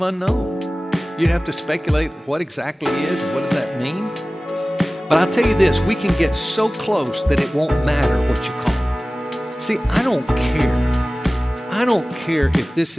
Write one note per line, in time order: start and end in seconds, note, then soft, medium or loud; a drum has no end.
0.28 2.21 F#3 medium
0.28 2.21 C#4 medium
0.28 2.21 E4 medium
0.28 2.21 A4 loud
0.28 kick loud
0.28 closed hi-hat loud
0.61 closed hi-hat medium
0.92 snare loud
0.92 closed hi-hat medium
1.25 kick medium
1.58 closed hi-hat medium
1.89 kick loud
1.89 closed hi-hat soft
2.85 7.66 E3 medium
2.85 4.96 F#3 loud
2.85 7.66 A3 medium
2.85 4.97 C#4 medium
2.85 4.97 E4 medium
2.85 7.66 F#4 medium
2.85 4.97 A4 loud
2.85 closed hi-hat loud
2.85 crash loud
3.19 3.79 C#5 medium
3.19 3.80 C#6 medium
3.19 closed hi-hat medium
3.19 shaker medium
3.51 snare loud
3.51 closed hi-hat medium
3.82 4.43 B4 medium
3.82 4.43 B5 medium
3.82 shaker medium
4.16 closed hi-hat medium
4.45 4.95 C#5 medium
4.45 4.95 C#6 medium
4.45 shaker medium
4.79 snare loud
4.79 closed hi-hat medium
5.11 5.41 F#3 medium
5.11 5.41 C#4 medium
5.11 5.41 E4 medium
5.11 5.42 A4 medium
5.11 shaker medium
5.42 5.83 F#1 loud
5.42 7.54 F#3 loud
5.42 7.54 C#4 medium
5.42 7.54 E4 medium
5.42 7.54 A4 loud
5.42 5.73 A4 loud
5.42 5.73 A5 medium
5.42 closed hi-hat loud
5.75 6.05 B4 medium
5.75 6.05 B5 medium
5.75 closed hi-hat medium
5.75 shaker medium
6.06 6.33 B1 loud
6.06 6.25 C#5 medium
6.06 6.25 C#6 medium
6.06 snare loud
6.06 closed hi-hat medium
6.29 6.40 A4 medium
6.29 6.40 A5 medium
6.40 7.01 B4 medium
6.40 7.02 B5 medium
6.40 shaker medium
6.74 closed hi-hat medium
7.05 7.34 C#5 medium
7.05 7.34 C#6 medium
7.05 shaker medium
7.25 7.35 C#2 medium
7.37 7.66 E5 medium
7.37 7.67 E6 medium
7.37 snare loud
7.37 closed hi-hat medium
7.68 8.34 B1 loud
7.68 7.99 B2 medium
7.68 12.80 D#3 medium
7.68 12.80 B3 medium
7.68 7.99 B3 medium
7.68 7.99 D#4 medium
7.68 12.80 A4 medium
7.68 8.00 A4 medium
7.68 shaker medium
8.02 10.13 B2 medium
8.02 10.13 B3 medium
8.02 10.13 D#4 medium
8.02 10.13 A4 loud
8.02 closed hi-hat loud
8.35 closed hi-hat medium
8.35 shaker medium
8.66 8.91 B1 loud
8.66 snare loud
8.66 closed hi-hat medium
8.99 shaker medium
9.32 closed hi-hat medium
9.64 shaker medium
9.84 9.93 A1 medium
9.95 snare loud
9.95 closed hi-hat medium
10.27 10.52 A#1 medium
10.27 10.57 B2 medium
10.27 10.58 B3 medium
10.27 10.58 D#4 medium
10.27 10.58 A4 medium
10.27 shaker medium
10.59 11.00 B1 loud
10.59 12.70 B2 medium
10.59 12.70 B3 medium
10.59 12.71 D#4 medium
10.59 12.71 A4 medium
10.59 closed hi-hat loud
10.94 closed hi-hat medium
10.94 shaker medium
11.25 11.49 B1 medium
11.25 snare loud
11.25 closed hi-hat medium
11.57 shaker medium
11.90 closed hi-hat medium
12.10 snare soft
12.22 closed hi-hat medium
12.22 shaker medium
12.42 12.51 D#2 medium
12.54 snare loud
12.54 closed hi-hat medium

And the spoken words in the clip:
unknown. You have to speculate what exactly is and what does that mean. But I'll tell you this we can get so close that it won't matter what you call them. See, I don't care I don't care if this